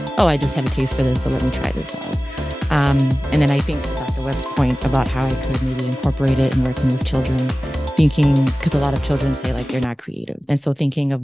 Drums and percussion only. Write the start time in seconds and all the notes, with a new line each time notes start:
0.07 closed hi-hat
0.18 kick, closed hi-hat, open hi-hat, ride
0.42 snare, closed hi-hat, open hi-hat, ride
0.55 snare, closed hi-hat
0.67 kick, snare, clap, closed hi-hat, ride
0.80 cross-stick, snare
0.91 closed hi-hat, open hi-hat, ride
1.04 closed hi-hat
1.16 kick, closed hi-hat, ride
1.29 snare
1.40 closed hi-hat, open hi-hat, ride
1.53 closed hi-hat
1.64 kick, snare, clap, closed hi-hat, ride
1.77 snare
1.89 cross-stick, closed hi-hat, open hi-hat, ride
2.02 snare, closed hi-hat
2.13 kick, closed hi-hat, ride
2.37 snare, closed hi-hat, open hi-hat, ride
2.51 snare, closed hi-hat
2.62 kick, snare, clap, closed hi-hat, ride
2.75 cross-stick
2.86 closed hi-hat, open hi-hat, ride
2.99 closed hi-hat
3.11 kick, closed hi-hat, ride
3.35 closed hi-hat, open hi-hat, ride
3.48 snare, closed hi-hat
3.59 kick, snare, clap, closed hi-hat, ride
3.73 snare
3.84 cross-stick, closed hi-hat, open hi-hat, ride
3.97 closed hi-hat
4.08 kick, closed hi-hat, open hi-hat, ride
4.33 snare, closed hi-hat, open hi-hat, ride
4.46 snare, closed hi-hat
4.57 kick, snare, clap, closed hi-hat, ride
4.70 cross-stick, snare
4.81 closed hi-hat, open hi-hat, ride
4.95 closed hi-hat
5.06 kick, closed hi-hat, ride
5.19 snare
5.30 closed hi-hat, open hi-hat, ride
5.43 closed hi-hat
5.55 kick, snare, clap, closed hi-hat, ride
5.68 snare
5.79 cross-stick, closed hi-hat, open hi-hat, ride
5.92 snare, closed hi-hat
6.03 kick, closed hi-hat, ride
6.28 snare, closed hi-hat, open hi-hat, ride
6.41 snare, closed hi-hat
6.52 kick, snare, clap, closed hi-hat, ride
6.65 cross-stick
6.77 closed hi-hat, open hi-hat, ride
6.90 closed hi-hat
7.01 kick, closed hi-hat, ride
7.25 closed hi-hat, open hi-hat, ride
7.38 snare, closed hi-hat
7.50 kick, snare, clap, closed hi-hat, ride
7.63 snare
7.74 cross-stick, closed hi-hat, open hi-hat, ride
7.87 closed hi-hat
7.99 kick, closed hi-hat, open hi-hat, ride
8.23 cross-stick, snare, closed hi-hat, open hi-hat, ride
8.36 snare, closed hi-hat
8.47 kick, snare, clap, closed hi-hat, ride
8.60 cross-stick, snare
8.72 snare, closed hi-hat, open hi-hat, ride
8.85 closed hi-hat
8.96 kick, snare, closed hi-hat, ride
9.09 snare
9.20 closed hi-hat, open hi-hat, ride
9.34 closed hi-hat
9.45 kick, snare, clap, closed hi-hat, ride
9.58 snare
9.69 snare, open hi-hat, ride